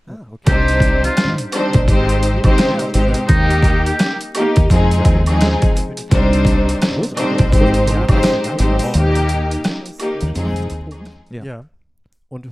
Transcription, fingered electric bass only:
0.47 C2
1.75 A#1
1.88 G#1
2.44 G#1
2.94 G#1
3.29 D#2
4.57 D#2
4.71 F2
5.05 D#2
6.12 C2
7.40 A#1
7.53 G#1
8.09 G#1
8.59 G#1
8.95 D#2
10.22 D#2
10.36 F2
10.71 D#2

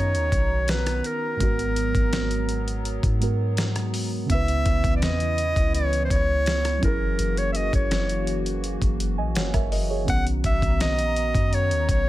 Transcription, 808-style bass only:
Already playing: F#2
0.15 D#2
0.32 B1
1.41 G#1
1.95 G#1
3.03 G#2
4.30 C#2
4.66 C#2
5.02 E2
5.56 C#2
6.11 C#2
6.83 F#1
7.19 F#1
7.73 F#1
8.82 F#1
9.18 A#1
9.36 F#1
9.54 F#1
10.08 B1
10.44 B1
10.62 B1
10.99 A#1
11.35 F#2
11.71 D#2
11.89 B1

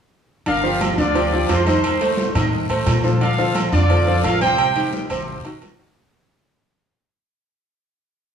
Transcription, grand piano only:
0.46 D3 D4 D5
0.64 F3 F4 G4
0.98 D3 D4 D5
1.15 F3 F4 G4
1.33 F3 F4 G4
1.67 D#3 D#4 D#5
2.01 A3 A4 C5
2.36 D#3 D#4 D#5
2.69 A3 A4 C5
3.04 F3 F4 A4
3.21 D3 D4 D5
3.39 F3 F4 A4
3.73 D3 D4 D5
3.90 F3 F4 A4
4.07 F3 F4 A4
4.42 C3 C4 C5
4.76 D#3 D#4 G4
5.10 C3 C4 C5
5.45 D#3 D#4 F#4
5.79 D#3 D#4 F#4

